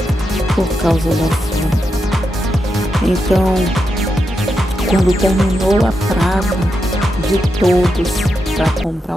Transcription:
Already playing: ambient pad F#3 F#4, analog synth pad D#4 G#4 G#5, downlifter
0.09 acid bass A#3, kick, closed hi-hat
0.19 analog synth bass G#1, acid bass G#3, clap, closed hi-hat
0.29 analog synth bass G#1, acid bass G#3, open hi-hat
0.40 analog synth bass G#1, closed hi-hat, high bongo
0.50 acid bass D#4, kick, clap, closed hi-hat
0.60 analog synth bass G#1, acid bass A#3, closed hi-hat
0.70 analog synth bass G#1, acid bass A#3, open hi-hat, high bongo
0.80 analog synth bass G#1, acid bass G#3, closed hi-hat
0.91 acid bass G#3, kick, closed hi-hat
1.01 analog synth bass G#1, closed hi-hat
1.11 analog synth bass G#2, acid bass D#4, open hi-hat, high bongo
1.21 analog synth bass G#1, acid bass A#3, open hi-hat
1.31 acid bass A#3, kick, clap, closed hi-hat
1.42 analog synth bass A#1, acid bass G#3, closed hi-hat
1.52 analog synth bass G#1, acid bass G#3, open hi-hat, high bongo
1.62 analog synth bass G#1, closed hi-hat
1.72 ambient pad B3, acid bass D#4, kick, closed hi-hat
1.82 analog synth bass G#1, acid bass A#3, closed hi-hat, high bongo
1.93 analog synth bass G#1, acid bass A#3, open hi-hat
2.03 analog synth bass G#1, acid bass G#3, closed hi-hat
2.13 acid bass G#3, kick, clap, closed hi-hat
2.23 analog synth bass G#1, closed hi-hat, high bongo
2.33 analog synth bass G#1, acid bass D#4, open hi-hat
2.44 analog synth bass G#1, acid bass A#3, closed hi-hat
2.54 acid bass A#3, kick, closed hi-hat
2.64 analog synth bass G#1, acid bass G#3, open hi-hat, high bongo
2.74 analog synth bass G#2, acid bass G#3, open hi-hat
2.84 analog synth bass G#1, closed hi-hat
2.95 acid bass D#4, kick, clap, closed hi-hat, high bongo
3.05 analog synth bass A#1, acid bass A#3, closed hi-hat
3.15 analog synth bass G#1, acid bass A#3, open hi-hat
3.25 analog synth bass G#1, acid bass G#3, closed hi-hat
3.35 acid bass G#3, kick, closed hi-hat, high bongo
3.46 analog synth bass G#1, clap, closed hi-hat
3.56 analog synth bass G#1, acid bass D#4, open hi-hat
3.66 analog synth bass G#1, acid bass A#3, closed hi-hat
3.76 acid bass A#3, kick, clap, closed hi-hat, high bongo
3.86 analog synth bass G#1, acid bass G#3, closed hi-hat
3.97 analog synth bass G#1, acid bass G#3, open hi-hat
4.07 analog synth bass G#1, closed hi-hat, high bongo
4.17 acid bass D#4, kick, closed hi-hat
4.27 analog synth bass G#1, acid bass A#3, closed hi-hat
4.38 analog synth bass G#2, acid bass G#3, open hi-hat
4.48 analog synth bass G#1, acid bass G#3, open hi-hat, high bongo
4.58 acid bass F#3, kick, clap, closed hi-hat
4.68 analog synth bass A#1, closed hi-hat
4.78 analog synth bass G#1, acid bass A#3, open hi-hat, zap
4.89 analog synth bass G#1, acid bass G#3, closed hi-hat, high bongo
4.99 acid bass A#3, ambient pad F#4, kick, closed hi-hat, high bongo
5.09 analog synth bass G#1, acid bass G#3, closed hi-hat
5.19 analog synth bass G#1, acid bass G#3, open hi-hat
5.29 analog synth bass G#1, closed hi-hat
5.40 acid bass D#4, kick, clap, closed hi-hat, high bongo
5.50 analog synth bass G#1, acid bass A#3, closed hi-hat
5.60 analog synth bass G#1, acid bass A#3, open hi-hat
5.70 analog synth bass G#1, acid bass G#3, closed hi-hat
5.80 acid bass G#3, kick, closed hi-hat, high bongo
5.91 analog synth bass G#1, open hi-hat
6.01 analog synth bass G#2, acid bass D#4, open hi-hat
6.11 analog synth bass G#1, acid bass A#3, closed hi-hat, high bongo
6.17 acid bass A#3, analog synth pad A#5, kick, clap, closed hi-hat
6.31 analog synth bass A#1, acid bass G#3, closed hi-hat
6.42 analog synth bass G#1, acid bass G#3, open hi-hat
6.52 analog synth bass G#1, closed hi-hat, high bongo
6.62 acid bass D#4, kick, closed hi-hat
6.72 analog synth bass G#1, acid bass A#3, clap, closed hi-hat
6.82 analog synth bass G#1, acid bass A#3, open hi-hat
6.93 analog synth bass G#1, acid bass G#3, closed hi-hat, high bongo
7.03 acid bass G#3, kick, clap, closed hi-hat
7.13 analog synth bass G#1, closed hi-hat
7.23 analog synth bass G#1, acid bass D#4, open hi-hat, high bongo
7.33 analog synth bass G#1, acid bass A#3, closed hi-hat
7.44 acid bass A#3, kick, closed hi-hat
7.54 analog synth bass G#1, acid bass G#3, closed hi-hat
7.64 analog synth bass G#2, acid bass G#3, open hi-hat, high bongo
7.74 analog synth bass G#1, open hi-hat
7.84 acid bass D#4, kick, clap, closed hi-hat
7.95 analog synth bass A#1, acid bass A#3, closed hi-hat
8.05 analog synth bass G#1, acid bass A#3, open hi-hat, high bongo
8.15 analog synth bass G#1, acid bass G#3, closed hi-hat
8.25 acid bass G#3, ambient pad G#3, kick, closed hi-hat
8.36 analog synth bass G#1, closed hi-hat, high bongo
8.46 analog synth bass G#1, acid bass D#4, open hi-hat
8.56 analog synth bass G#1, acid bass A#3, closed hi-hat
8.66 acid bass A#3, kick, clap, closed hi-hat
8.76 analog synth bass G#1, acid bass G#3, closed hi-hat, high bongo

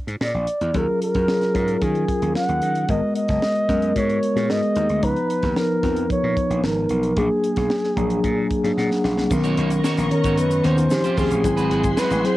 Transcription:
0.07 slap bass G#2, closed hi-hat
0.21 slap bass A#2, flugelhorn D5, snare
0.34 slap bass A#1
0.47 closed hi-hat
0.61 slap bass E2, closed hi-hat
0.74 slap bass D#2, tine electric piano F#3 C#4 F4 G#4, flugelhorn A#4, kick, closed hi-hat
1.02 flugelhorn A#4, closed hi-hat
1.14 slap bass F#2, kick, closed hi-hat
1.27 tine electric piano F#3 C#4 F4 G#4, snare
1.41 snare, closed hi-hat
1.54 slap bass G#2, tine electric piano F#3 C#4 F4 A#4, kick, closed hi-hat
1.68 closed hi-hat
1.82 slap bass D#3, flugelhorn G#4, kick, closed hi-hat
1.95 closed hi-hat
2.09 kick, closed hi-hat
2.22 slap bass D#2, closed hi-hat
2.36 flugelhorn F#5, snare
2.49 slap bass D#2, closed hi-hat
2.62 slap bass D#3, closed hi-hat
2.75 closed hi-hat
2.89 slap bass G#1, tine electric piano G#3 B3 F#4 A#4, flugelhorn D#5, kick, closed hi-hat
3.16 flugelhorn D#5, closed hi-hat
3.28 slap bass F#1, kick, snare, closed hi-hat
3.42 snare
3.55 closed hi-hat
3.68 slap bass F#2, tine electric piano G#3 B3 F#4 A#4, kick, snare, closed hi-hat
3.82 closed hi-hat
3.96 slap bass G#2, flugelhorn C#5, kick, closed hi-hat
4.10 closed hi-hat
4.23 closed hi-hat
4.35 slap bass A#2, tine electric piano G#3 B3 F#4 G#4, snare, closed hi-hat
4.49 slap bass G#2, flugelhorn D#5, snare
4.63 closed hi-hat
4.76 slap bass D#2, closed hi-hat
4.89 slap bass D2, closed hi-hat
5.02 slap bass C#2, tine electric piano F3 B3 D#4 A#5, flugelhorn B4, kick, closed hi-hat
5.16 closed hi-hat
5.30 closed hi-hat
5.43 slap bass D#2, kick, snare, closed hi-hat
5.55 tine electric piano F3 B3 D#4 B4, flugelhorn A#4, snare
5.82 slap bass F2, tine electric piano F3 B3 D#4 A#4, kick, snare, closed hi-hat
5.96 closed hi-hat
6.10 flugelhorn C#5, kick, closed hi-hat
6.23 slap bass A#2
6.37 kick, closed hi-hat
6.50 slap bass A#1, closed hi-hat
6.63 slap bass G#1, flugelhorn A#4, snare
6.89 slap bass B1, closed hi-hat
7.03 closed hi-hat
7.16 slap bass A#1, tine electric piano F#3 A#3 D4 G#4, flugelhorn G#4, kick, closed hi-hat
7.44 closed hi-hat
7.56 slap bass B1, kick, snare, closed hi-hat
7.70 snare
7.84 snare
7.96 slap bass A#1, tine electric piano F#3 A#3 D4 G#4 A#5, kick, closed hi-hat
8.10 closed hi-hat
8.24 slap bass A#2, tine electric piano G#5, kick, closed hi-hat
8.50 kick, closed hi-hat
8.63 slap bass G#2, tine electric piano F#3 A#3 D4 G#4, snare, closed hi-hat
8.77 slap bass A#2, tine electric piano F#5, snare
8.91 snare
9.04 slap bass A#1, snare
9.17 slap bass C2, snare
9.30 slap bass B1, tine electric piano D#3 B3 C#4 A#4, string section B3 D#5 A#5 C#6, muted clean electric guitar stroke, kick, crash, shaker
9.43 clean electric guitar A#3 D#4 F#4 C#5, closed hi-hat, shaker
9.57 slap bass B1, clean electric guitar A#3 D#4 F#4 C#5, closed hi-hat
9.70 muted clean electric guitar stroke, closed hi-hat, shaker
9.84 clean electric guitar A#3 D#4 F#4 C#5, snare, shaker
9.97 slap bass A#1, muted clean electric guitar stroke, snare, closed hi-hat, shaker
10.10 tine electric piano D#3 B3 C#4 C#5, flugelhorn A#4, muted clean electric guitar stroke, closed hi-hat
10.24 slap bass G#2, clean electric guitar A#3 D#4 F#4 C#5, kick, closed hi-hat, shaker
10.37 slap bass F#2, flugelhorn B4, muted clean electric guitar stroke, closed hi-hat, shaker
10.51 muted clean electric guitar stroke, closed hi-hat, shaker
10.63 slap bass D#2, tine electric piano D#3 B3 C#4 B4, clean electric guitar A#3 D#4 F#4 C#5, flugelhorn C5, closed hi-hat
10.76 tine electric piano D#3 B3 C#4 A#4, muted clean electric guitar stroke, closed hi-hat, shaker
10.90 slap bass D#3, tine electric piano F3 C4 C#4 G4, string section G4 C#5 F5 C6, muted clean electric guitar stroke, snare, shaker
11.03 tine electric piano F3 C4 C#4 G4, clean electric guitar C#4 F4 G4 C5, closed hi-hat, shaker
11.17 slap bass D#2, clean electric guitar C#4 F4 G4 C5, flugelhorn G#4, kick, open hi-hat, shaker
11.31 slap bass A1, muted clean electric guitar stroke, closed hi-hat, shaker
11.43 slap bass G#1, tine electric piano F#3 C4 E4 G#4, string section G#4 E5 F#5, muted clean electric guitar stroke, kick, closed hi-hat, shaker
11.57 clean electric guitar G#3 C4 F#4 B4, closed hi-hat, shaker
11.71 slap bass G#1, clean electric guitar G#3 C4 F#4 B4, closed hi-hat
11.84 muted clean electric guitar stroke, kick, closed hi-hat, shaker
11.97 clean electric guitar G#3 C4 F#4 B4, flugelhorn B4, snare, shaker
12.10 slap bass A1, muted clean electric guitar stroke, snare, closed hi-hat, shaker
12.24 tine electric piano F#3 C4 E4 G#4, flugelhorn C5, muted clean electric guitar stroke, snare, closed hi-hat

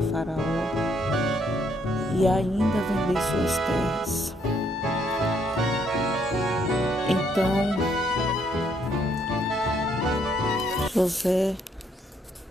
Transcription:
0.00 grand piano A1 A2 E3 A3 C#4 G#4, double bass A1
0.36 grand piano E1 E2 E3 A3 C#4 G#4, double bass E1, bandoneon E4 G#4 C#5
0.73 grand piano A1 A2 E3 A3 C#4 G#4, double bass A1, bandoneon G#4 C#5 E5
0.92 double bass G1
0.97 grand piano F#1
1.01 grand piano G1
1.06 grand piano G#1
1.10 double bass A1, grand piano A1 A2 D3 A3 C#4 F#4, bandoneon C#5 D5 F#5
1.40 bandoneon C#5 E5
1.46 grand piano A1 A2 D3 A3 C#4 F#4, double bass A1
1.69 bandoneon D5
1.83 grand piano A1 A2 D3 A3 C#4 F#4, double bass A1, bandoneon F#4 C#5
2.04 double bass A1
2.08 grand piano G#1
2.12 grand piano A1
2.18 grand piano A#1 B1 B2 D3 A3 B3 F#4
2.22 double bass B1
2.57 grand piano F#1 F#2 D3 A3 B3 F#4, double bass F#1, bandoneon D4 F#4 B4
2.93 grand piano B1 B2 D3 A3 B3 F#4, double bass B1, bandoneon D5
3.14 double bass D2, bandoneon G#4 B4 E5
3.18 grand piano C#2
3.23 grand piano D2
3.28 grand piano D#2
3.32 double bass E2, grand piano E2 E3 G#3 B3 G#4
3.69 double bass B1, grand piano B1 B2 E3 G#3 B3 G#4
4.06 grand piano E2 E3 G#3 B3 G#4, double bass E2
4.43 grand piano A1 A2 E3 A3 C#4 G#4, double bass A1, string section A3 C#4 G#4, violin A5
4.82 double bass E1, grand piano E1 E2 E3 A3 C#4 G#4, string section A3 C#4 G#4, bandoneon E4 G#4 C#5
5.19 double bass A1, grand piano A1 A2 E3 A3 C#4 G#4, string section A3 C#4 G#4, bandoneon G#4 C#5 E5
5.56 double bass A#1, grand piano A#1 A#2 C#3 F#3 A#3 F#4, string section A#3 C#4 F#4, bandoneon A#4 C#5 F#5, violin A#5
5.86 bandoneon A#4 C#5 E5
5.93 double bass A#1, grand piano A#1 A#2 C#3 F#3 A#3 F#4, string section A#3 C#4 F#4, violin G#5
6.13 bandoneon D5
6.31 double bass A#1, grand piano A#1 A#2 C#3 F#3 A#3 F#4, string section A#3 C#4 F#4, bandoneon F#4 A#4 C#5
6.49 double bass A1
6.54 grand piano G#1
6.60 grand piano A1 A#1
6.67 grand piano B1 B2 D3 A3 B3 F#4, double bass B1, string section B3 D4 A4, bandoneon D4 F#4 B4, violin F#5
6.97 bandoneon C#5
7.04 grand piano F#1 F#2 D3 A3 B3 F#4, double bass F#1, string section B3 D4 A4
7.16 bandoneon D5
7.34 bandoneon E5
7.41 grand piano B1 B2 D3 A3 B3 F#4, double bass B1, string section B3 D4 A4, bandoneon C#5
7.53 bandoneon D5
7.71 bandoneon E5
7.77 grand piano E2 E3 G#3 B3 G#4, double bass E2, string section B3 E4 G#4, bandoneon B4 F#5, violin B5
8.16 double bass B1, grand piano B1 B2 E3 G#3 B3 G#4, string section B3 E4 G#4, bandoneon E5
8.27 bandoneon C#5
8.36 bandoneon E4 G#4 B4
8.53 double bass E2, grand piano E2 E3 G#3 B3 G#4, string section B3 E4 G#4
8.72 double bass C2
8.77 grand piano B1
8.82 grand piano C2 C#2
8.90 grand piano D2 D3 F3 A3 D4 A4, double bass D2, string section D4 F4 A4, violin A5
9.28 double bass A1, grand piano A1 A2 F3 A3 D4 A4, string section D4 F4 A4, bandoneon D5
9.49 bandoneon A4 E5
9.65 double bass D2, grand piano D2 D3 F3 A3 D4 A4, string section D4 F4 A4
9.84 double bass C2, bandoneon F5
9.88 grand piano B1
9.92 grand piano C2
9.97 grand piano C#2 D3
10.01 grand piano D2 F#3 B3 D4 A4, double bass D2, string section D4 F#4 B4, bandoneon A4 B4, violin B5
10.05 bandoneon F#5
10.25 bandoneon D5
10.38 grand piano A1 A2 F#3 B3 D4 A4, double bass A1, string section D4 F#4 B4
10.43 bandoneon F#4 B4
10.70 bandoneon C#5
10.75 grand piano D2 D3 F#3 B3 D4 A4, double bass D2, string section D4 F#4 B4
10.79 bandoneon F#4 B4 D5

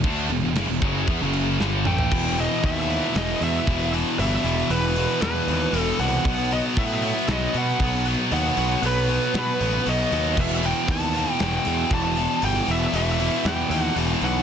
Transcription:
0.04 picked electric bass D2, distorted electric guitar D3 A3 D4, kick, crash
0.30 picked electric bass E1, distorted electric guitar E2 B2, crash
0.42 picked electric bass E1, distorted electric guitar E2 B2
0.55 picked electric bass F#1, distorted electric guitar F#2 C#3, snare, crash
0.69 picked electric bass E1, distorted electric guitar E2 B2
0.81 picked electric bass F#1, distorted electric guitar F#2 C#3 F#3, kick, crash
1.07 picked electric bass E2, distorted electric guitar E3 B3, kick, crash
1.21 picked electric bass F#1, distorted electric guitar F#2 C#3 F#3
1.33 crash
1.60 picked electric bass G1, distorted electric guitar G2 D3 G3, snare
1.85 picked electric bass A1, distorted electric guitar A2 E3 A3, lead electric guitar G5, mid tom
1.98 floor tom
2.11 picked electric bass E1, distorted electric guitar E2 B2 E3, kick, crash
2.37 distorted electric guitar E2 B2 E3, lead electric guitar D#5, open hi-hat
2.63 picked electric bass D#2, distorted electric guitar E2 B2 E3, lead electric guitar E5, kick, open hi-hat
2.89 distorted electric guitar E2 B2 E3, open hi-hat
3.15 picked electric bass E1, distorted electric guitar E2 B2 E3, lead electric guitar D#5, snare, open hi-hat
3.41 picked electric bass E2, distorted electric guitar E2 B2 E3, lead electric guitar E5, open hi-hat
3.67 picked electric bass E1, distorted electric guitar E2 B2 E3, kick, open hi-hat
3.93 distorted electric guitar E2 B2 E3, open hi-hat
4.19 picked electric bass G1, distorted electric guitar E2 B2 E3, lead electric guitar E5, open hi-hat
4.44 picked electric bass E1, distorted electric guitar E2 B2 E3, open hi-hat
4.70 picked electric bass E1, distorted electric guitar E2 B2 E3, lead electric guitar B4, open hi-hat
4.96 distorted electric guitar E2 B2 E3, open hi-hat
5.22 picked electric bass E2, distorted electric guitar E2 B2 E3, lead electric guitar B4, snare
5.47 picked electric bass D#2, distorted electric guitar E2 B2 E3, open hi-hat
5.73 picked electric bass E1, distorted electric guitar E2 B2 E3, open hi-hat
5.81 lead electric guitar A4
5.99 picked electric bass C2, distorted electric guitar E2 B2 E3, lead electric guitar F#5, open hi-hat
6.25 picked electric bass B1, distorted electric guitar B2 F#3 B3, kick, open hi-hat
6.51 distorted electric guitar B2 F#3 B3, lead electric guitar D#5, open hi-hat
6.77 picked electric bass A2, distorted electric guitar B2 F#3 B3, lead electric guitar E5, kick, open hi-hat
7.02 distorted electric guitar B2 F#3 B3, open hi-hat
7.27 picked electric bass B1, distorted electric guitar B2 F#3 B3, snare, open hi-hat
7.31 lead electric guitar D#5
7.53 distorted electric guitar B2 F#3 B3, picked electric bass B2, open hi-hat
7.58 lead electric guitar F#5
7.79 picked electric bass B1, distorted electric guitar B2 F#3 B3, kick, open hi-hat
8.05 distorted electric guitar B2 F#3 B3, open hi-hat
8.31 picked electric bass D#2, distorted electric guitar B2 F#3 B3, lead electric guitar F#5, open hi-hat
8.57 picked electric bass B1, distorted electric guitar B2 F#3 B3, open hi-hat
8.82 picked electric bass B1, distorted electric guitar B2 F#3 B3, lead electric guitar B4, open hi-hat
9.08 distorted electric guitar B2 F#3 B3, open hi-hat
9.34 distorted electric guitar B2 F#3 B3, picked electric bass B2, lead electric guitar B4, snare
9.61 picked electric bass A1, distorted electric guitar B2 F#3 B3, open hi-hat
9.86 picked electric bass B1, distorted electric guitar B2 F#3 B3, lead electric guitar D#5, open hi-hat
10.12 picked electric bass D#2, distorted electric guitar B2 F#3 B3, open hi-hat
10.37 picked electric bass E1, distorted electric guitar E2 B2 E3, lead electric guitar E5, kick, crash
10.62 distorted electric guitar E2 B2 E3, lead electric guitar G5, open hi-hat
10.88 picked electric bass D#2, distorted electric guitar E2 B2 E3, lead electric guitar A5, kick, open hi-hat
11.14 distorted electric guitar E2 B2 E3, open hi-hat
11.39 picked electric bass E1, distorted electric guitar E2 B2 E3, snare, open hi-hat
11.44 lead electric guitar G5
11.65 distorted electric guitar E2 B2 E3, picked electric bass E2, open hi-hat
11.90 picked electric bass E1, distorted electric guitar E2 B2 E3, lead electric guitar A5, kick, open hi-hat
12.17 distorted electric guitar E2 B2 E3, open hi-hat
12.42 picked electric bass G1, distorted electric guitar E2 B2 E3, lead electric guitar G5, open hi-hat
12.68 picked electric bass E1, distorted electric guitar E2 B2 E3, lead electric guitar E5, open hi-hat
12.93 picked electric bass E1, distorted electric guitar E2 B2 E3, lead electric guitar E5, open hi-hat
13.20 distorted electric guitar E2 B2 E3, open hi-hat
13.45 picked electric bass E2, distorted electric guitar E2 B2 E3, lead electric guitar G5, snare, open hi-hat
13.70 picked electric bass D#2, distorted electric guitar E2 B2 E3, open hi-hat
13.81 lead electric guitar F#5
13.96 picked electric bass E1, distorted electric guitar E2 B2 E3, open hi-hat
14.21 picked electric bass B1, distorted electric guitar E2 B2 E3, lead electric guitar F#5, open hi-hat

